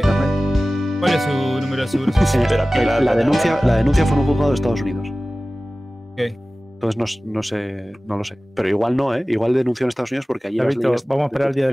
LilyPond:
<<
  \new Staff \with { instrumentName = "Grand piano" } { \time 4/4 \key g \major \tempo 4 = 47 << { d''4 fis''4 g''16 e''16 fis''8 g''8 g''8~ | g''1 | } \\ { <g' b'>4 <b' d''>4 <b' d''>4 <b' d''>8 r8 | r1 | } >> }
  \new Staff \with { instrumentName = "Nylon-string guitar" } { \time 4/4 \key g \major << { <g b d' b'>2~ <g b d' b'>8 d'8 b'8 <g b d' b'>8~ | <g b d' b'>1 | } \\ { g,2.~ g,8 g,8~ | g,1 | } >> }
  \new Staff \with { instrumentName = "Fingered electric bass" } { \clef bass \time 4/4 \key g \major g,,8 r4. g,,4~ g,,16 b,,16 g,,8~ | g,,1 | }
  \new DrumStaff \with { instrumentName = "Drums" } \drummode { \time 4/4 <bd cymr>8 <bd cymr>8 <cymr sn>8 cymr8 <bd cymr>8 cymr8 <cymr sn>8 <cymc bd>8 | r4 r4 r4 r4 | }
>>